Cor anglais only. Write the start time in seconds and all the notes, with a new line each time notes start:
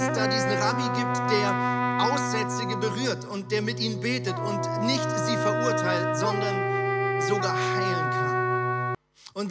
0.00 C4
0.09 D#4
0.17 C4
0.61 C4
0.70 B3
4.27 F#4
4.37 E4
4.97 D#4
6.24 A4
6.31 G4
7.40 F#4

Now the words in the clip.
es da diesen Rabbi gibt, der Aussätzige berührt und der mit ihnen betet und nicht sie verurteilt, sondern sogar heilen kann. Und